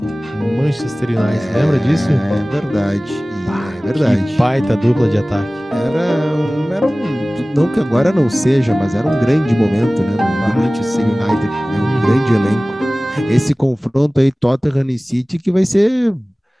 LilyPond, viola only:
\new Staff \with { instrumentName = "Viola" } { \time 3/4 \key ees \major \tempo 4 = 80 g'8 aes'8 g'8 f'8 g'4 | g'8 f'4. ees'4 | d'8 f'8 g'8 bes'4. | aes'4 g'8 f'8 ees'8 f'8 |
g'8 aes'8 bes'8 c''8 bes'4 | g'2 c''8 aes'8 | }